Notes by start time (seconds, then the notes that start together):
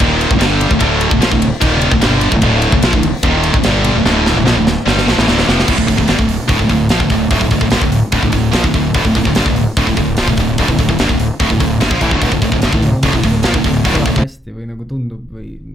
0.00 D#1 D#2 A#2 D#3, kick
0.21 ride
0.30 D1 D2 A2, kick
0.39 G1 G2 D3 G3, snare, ride
0.61 ride
0.70 D1 D2 A2, kick
0.79 D1 D2 A2 D3, kick, ride
1.01 ride
1.11 D1 D2 A2, kick
1.20 A#1 A#2 F3, snare, ride
1.31 D1 D2 A2, kick
1.42 ride
1.61 D#1 D#2 A#2 D#3, kick, ride
1.81 ride
1.91 D1 D2 A2, kick
2.01 G1 G2 D3 G3, snare, ride
2.21 ride
2.32 D1 D2 A2, kick
2.42 D1 D2 A2 D3, kick, ride
2.62 ride
2.72 D1 D2 A2, kick
2.82 A#1 A#2 F3, snare, ride
2.92 D1 D2 A2, kick
3.03 ride
3.22 D#1 D#2 A#2 D#3, kick, ride
3.44 ride
3.54 D1 D2 A2, kick
3.64 G1 G2 D3 G3, snare, ride
3.84 ride
3.95 D1 D2 A2
4.05 D1 D2 A2 D3, snare
4.26 snare
4.36 D1 D2 A2
4.45 A#1 A#2 F3, snare
4.57 D1 D2 A2
4.67 snare
4.86 G1 G2 D3 G3, snare
4.98 snare
5.06 A#1 A#2 F3, snare
5.17 A1 A2 E3, snare
5.27 D1 D2 A2 D3, snare
5.39 snare
5.47 F1 F2 C3 F3, snare
5.59 snare
5.66 D1 D2 A2, kick, crash
5.77 D1 D2 A2, kick
5.87 D1 D2 A2, kick, open hi-hat
5.97 D1 D2 A2, kick
6.08 G1 G2 D3, snare, open hi-hat
6.19 D1 D2 A2, kick
6.29 open hi-hat
6.48 D1 D2 A2, kick, open hi-hat
6.59 D1 D2 A2, kick
6.69 D1 D2 A2, kick, open hi-hat
6.89 A#1 A#2 F3, snare, open hi-hat
6.99 D1 D2 A2, kick
7.10 D1 D2 A2, kick, open hi-hat
7.31 D1 D2 A2, kick, open hi-hat
7.41 D1 D2 A2, kick
7.51 D1 D2 A2, kick, open hi-hat
7.61 D1 D2 A2, kick
7.71 G1 G2 D3, snare, open hi-hat
7.81 D1 D2 A2, kick
7.92 open hi-hat
8.12 D1 D2 A2, kick, open hi-hat
8.22 D1 D2 A2, kick
8.32 D1 D2 A2, kick, open hi-hat
8.52 A#1 A#2 F3, snare, open hi-hat
8.63 D1 D2 A2, kick
8.74 D1 D2 A2, kick, open hi-hat
8.94 D1 D2 A2, kick, open hi-hat
9.04 D1 D2 A2, kick
9.15 D1 D2 A2, kick, open hi-hat
9.25 D1 D2 A2, kick
9.35 G1 G2 D3, snare, open hi-hat
9.45 D1 D2 A2, kick
9.56 open hi-hat
9.77 D1 D2 A2, kick, open hi-hat
9.87 D1 D2 A2, kick
9.97 D1 D2 A2, kick, open hi-hat
10.17 A#1 A#2 F3, snare, open hi-hat
10.28 D1 D2 A2, kick
10.37 D1 D2 A2, kick, open hi-hat
10.58 D1 D2 A2, kick, open hi-hat
10.68 D1 D2 A2, kick
10.78 D1 D2 A2, kick, open hi-hat
10.89 D1 D2 A2, kick
10.99 G1 G2 D3, snare, open hi-hat
11.09 D1 D2 A2, kick
11.20 open hi-hat
11.40 D1 D2 A2, kick, open hi-hat
11.50 D1 D2 A2, kick
11.60 D1 D2 A2, kick, open hi-hat
11.81 G1 G2 D3, snare, open hi-hat
11.90 A#1 A#2 F3, kick
12.01 A1 A2 E3, kick, open hi-hat
12.11 D1 D2 A2, kick
12.21 D1 D2 A2, kick, open hi-hat
12.32 D1 D2 A2, kick
12.42 D1 D2 A2, kick, open hi-hat
12.52 D1 D2 A2, kick
12.62 G1 G2 D3, snare, open hi-hat
12.72 D1 D2 A2, kick
12.82 open hi-hat
13.03 D1 D2 A2, kick, open hi-hat
13.13 D1 D2 A2, kick
13.24 D1 D2 A2, kick, open hi-hat
13.43 A#1 A#2 F3, snare, open hi-hat
13.54 D1 D2 A2, kick
13.64 D1 D2 A2, kick, open hi-hat
13.85 D1 D2 A2, kick, open hi-hat
13.95 D1 D2 A2, kick
14.06 D1 D2 A2, kick, open hi-hat
14.16 D1 D2 A2, kick